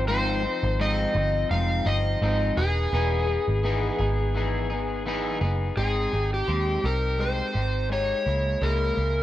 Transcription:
0.00 0.45 G#1 medium
0.08 0.44 G#2 medium
0.08 0.44 F3 medium
0.08 0.44 C4 medium
0.08 0.42 D#4 medium
0.08 0.82 C5 loud
0.43 0.79 F3 soft
0.43 0.80 C4 soft
0.43 0.79 D#4 soft
0.63 1.05 G#1 loud
0.79 1.15 G#2 medium
0.79 1.15 F3 medium
0.79 1.15 C4 medium
0.79 1.13 D#4 medium
0.79 1.47 D#5 loud
1.14 1.44 G1 loud
1.14 1.50 F3 soft
1.14 1.51 C4 medium
1.14 1.50 D#4 medium
1.50 1.79 F1 medium
1.50 1.86 G#2 medium
1.50 1.86 F3 medium
1.50 1.87 C4 medium
1.50 1.85 D#4 medium
1.50 1.87 F5 loud
1.86 2.14 G1 loud
1.86 2.21 F3 medium
1.86 2.22 C4 soft
1.86 2.22 D#4 medium
1.86 2.59 D#5 loud
2.22 2.50 G#1 loud
2.22 2.57 G#2 medium
2.22 2.57 F3 medium
2.22 2.58 C4 loud
2.22 2.57 D#4 medium
2.57 2.86 E1 medium
2.57 2.92 B3 soft
2.57 2.93 D#4 medium
2.57 2.92 G#4 medium
2.57 5.02 G#4 medium
2.92 3.37 E1 medium
2.92 3.28 E3 medium
2.92 3.29 B3 medium
2.92 3.28 D#4 medium
2.92 3.26 G#4 medium
3.27 3.63 B3 soft
3.27 3.64 D#4 soft
3.27 3.63 G#4 medium
3.48 3.89 G#1 medium
3.63 3.99 E3 medium
3.63 4.00 B3 medium
3.63 3.99 D#4 medium
3.63 3.97 G#4 medium
3.98 5.38 G#1 loud
3.98 4.34 B3 medium
3.98 4.35 D#4 medium
3.98 4.34 G#4 medium
4.35 4.70 E3 medium
4.35 4.71 B3 medium
4.35 4.70 D#4 medium
4.35 4.69 G#4 medium
4.70 5.05 B3 medium
4.70 5.06 D#4 medium
4.70 5.06 G#4 medium
5.06 5.41 E3 medium
5.06 5.42 B3 medium
5.06 5.42 D#4 medium
5.06 5.40 G#4 loud
5.41 5.70 F#1 medium
5.41 5.77 B3 medium
5.41 5.77 D#4 medium
5.41 5.77 G#4 medium
5.77 6.06 G#1 medium
5.77 6.13 G#3 medium
5.77 6.13 C4 medium
5.77 6.12 D#4 medium
5.77 6.33 G#4 medium
6.12 6.41 G#1 medium
6.12 6.47 C4 soft
6.12 6.47 D#4 soft
6.12 6.48 G4 soft
6.34 6.86 G4 medium
6.47 6.77 D#2 medium
6.47 6.83 G#3 medium
6.47 6.84 C4 medium
6.47 6.83 D#4 medium
6.47 6.81 G4 medium
6.82 7.41 C2 loud
6.82 7.18 C4 soft
6.82 7.19 D#4 soft
6.82 7.19 G4 medium
6.82 7.21 A#4 medium
7.18 7.54 G#3 medium
7.18 7.55 C4 medium
7.18 7.54 D#4 medium
7.18 7.53 G4 medium
7.18 7.92 C5 loud
7.54 8.12 G#1 medium
7.54 7.92 C4 soft
7.54 7.90 D#4 soft
7.54 7.90 G4 soft
7.89 8.26 G#3 medium
7.89 8.25 D#4 medium
7.89 8.27 G4 medium
7.89 8.65 C#5 medium
8.26 8.55 C#2 medium
8.26 8.60 G#3 soft
8.26 8.61 A#3 soft
8.26 8.62 E4 medium
8.61 8.90 C#2 medium
8.61 8.97 C#3 medium
8.61 8.97 G#3 medium
8.61 8.97 A#3 medium
8.61 8.96 E4 medium
8.61 9.23 A#4 loud
8.97 9.23 C#2 medium
8.97 9.23 G#3 soft
8.97 9.23 A#3 soft
8.97 9.23 E4 soft

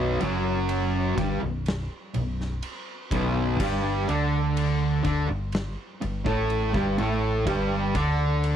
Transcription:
0.00 0.17 B0 loud
0.00 0.19 B1 loud
0.00 0.19 B2 loud
0.20 1.14 F#1 loud
0.20 1.15 F#2 loud
0.20 1.16 F#3 loud
0.20 ride medium
0.69 ride loud
1.16 1.40 G1 loud
1.16 1.39 G2 loud
1.16 1.40 G3 loud
1.16 kick loud
1.16 ride medium
1.41 1.87 B0 medium
1.41 1.80 B1 medium
1.66 snare loud
1.66 ride loud
2.14 2.60 B0 medium
2.14 2.53 B1 medium
2.14 ride medium
2.40 snare soft
2.62 ride loud
3.11 3.56 B0 loud
3.11 3.58 B1 loud
3.11 3.59 B2 loud
3.11 kick loud
3.11 ride medium
3.60 4.05 G1 loud
3.60 4.06 G2 loud
3.60 4.07 G3 loud
3.60 kick loud
3.60 crash loud
4.08 5.01 D2 loud
4.08 5.02 D3 loud
4.08 5.03 D4 loud
4.08 ride medium
4.57 ride loud
5.03 5.27 D2 loud
5.03 5.27 D3 medium
5.03 5.27 D4 loud
5.03 kick loud
5.03 ride medium
5.28 5.75 G1 medium
5.28 5.67 G2 medium
5.52 snare loud
5.52 ride loud
6.01 6.25 G1 medium
6.01 6.24 G2 medium
6.01 ride medium
6.25 6.71 A1 loud
6.25 6.72 A2 loud
6.25 6.73 A3 loud
6.25 kick loud
6.50 ride loud
6.74 6.97 G1 loud
6.74 6.97 G2 medium
6.74 6.97 G3 loud
6.74 kick loud
6.98 7.44 A1 medium
6.98 7.45 A2 loud
6.98 7.46 A3 loud
6.98 ride medium
7.46 7.92 G1 loud
7.46 7.93 G2 loud
7.46 7.93 G3 loud
7.46 kick loud
7.46 ride loud
7.95 8.56 D2 medium
7.95 8.56 D3 medium
7.95 8.56 D4 loud
7.95 kick loud
7.95 ride medium
8.44 ride loud

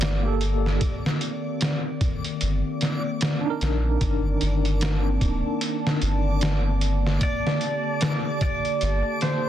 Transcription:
0.00 0.79 G1 medium
0.00 0.77 D3 medium
0.00 0.17 A#3 medium
0.00 0.77 A#3 medium
0.00 0.20 G4 medium
0.00 3.97 G4 medium
0.00 0.22 A4 medium
0.00 0.77 A4 medium
0.00 9.49 D5 medium
0.00 snare loud
0.00 closed hi-hat medium
0.23 0.78 A#3 medium
0.23 0.80 G4 medium
0.28 0.81 A4 medium
0.41 closed hi-hat medium
0.66 snare soft
0.81 7.17 D#3 medium
0.81 9.49 A#3 medium
0.81 7.17 C4 medium
0.81 kick loud
0.81 closed hi-hat medium
1.06 snare medium
1.21 closed hi-hat medium
1.61 snare loud
1.61 closed hi-hat medium
2.01 kick medium
2.01 closed hi-hat medium
2.24 closed hi-hat soft
2.41 2.63 G1 medium
2.41 closed hi-hat medium
2.81 snare soft
2.81 closed hi-hat medium
3.21 snare loud
3.21 closed hi-hat medium
3.41 6.57 D4 medium
3.45 6.60 D#4 medium
3.50 6.62 A#4 medium
3.61 3.98 A#1 medium
3.61 snare medium
3.61 closed hi-hat medium
4.01 4.38 G1 medium
4.01 7.18 A5 medium
4.01 kick loud
4.01 closed hi-hat medium
4.41 5.18 G1 medium
4.41 closed hi-hat medium
4.65 closed hi-hat soft
4.81 snare loud
4.81 closed hi-hat medium
5.21 5.42 D1 medium
5.21 kick medium
5.21 closed hi-hat medium
5.61 closed hi-hat medium
5.87 snare medium
6.02 7.19 G1 medium
6.02 closed hi-hat medium
6.41 snare loud
6.41 closed hi-hat medium
6.81 closed hi-hat medium
7.07 snare soft
7.21 9.49 D3 medium
7.21 9.49 G4 medium
7.21 8.41 D5 loud
7.21 9.49 A5 medium
7.21 kick loud
7.21 closed hi-hat medium
7.47 snare medium
7.61 closed hi-hat medium
8.01 snare loud
8.01 closed hi-hat medium
8.41 9.24 D5 loud
8.41 kick medium
8.41 closed hi-hat medium
8.65 closed hi-hat soft
8.81 9.03 G1 medium
8.81 closed hi-hat medium
9.21 9.49 C5 loud
9.21 snare soft
9.21 closed hi-hat medium

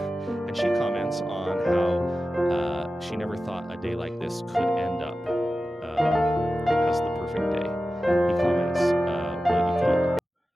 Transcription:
0.00 1.62 G2 soft
0.00 0.95 D3 soft
0.00 0.57 G4 medium
0.00 0.56 D5 medium
0.27 1.63 A#3 soft
0.58 1.45 F4 soft
0.58 1.50 D5 medium
0.96 1.64 D3 soft
1.46 1.65 D4 soft
1.46 1.66 A#4 soft
1.65 3.80 F2 soft
1.65 2.33 F4 soft
1.65 2.33 C5 medium
2.00 3.42 C3 soft
2.34 3.80 F3 soft
2.34 3.43 F4 soft
2.34 3.41 C5 soft
3.10 3.82 A3 soft
3.84 5.97 A#2 soft
4.20 5.61 F3 soft
4.55 5.97 C4 soft
4.55 5.25 A#4 soft
4.55 5.30 F5 medium
5.26 5.99 F4 soft
5.26 5.96 A#4 soft
5.26 6.01 D#5 medium
5.97 8.03 D#2 soft
5.97 6.06 F5 medium
6.01 6.07 A#4 medium
6.01 6.13 D#5 medium
6.12 6.67 A4 medium
6.12 6.65 F5 medium
6.36 7.69 A#2 soft
6.66 8.03 D#3 soft
6.66 7.34 A#4 medium
6.66 7.39 F5 medium
7.36 8.05 G3 soft
7.36 8.04 D#4 soft
7.36 8.08 A#4 medium
8.03 8.38 C5 medium
8.07 9.44 F2 soft
8.07 8.40 F4 medium
8.39 9.45 C3 soft
8.39 8.73 D5 medium
8.43 8.76 F4 soft
8.75 9.46 F3 soft
8.75 9.50 D5 medium
8.79 9.45 F4 medium
9.45 10.18 F2 soft
9.45 9.76 F5 medium
9.49 9.76 A4 medium
9.76 9.83 D5 soft
9.81 10.18 D#4 medium
9.81 10.19 C5 medium
9.86 10.19 C3 soft

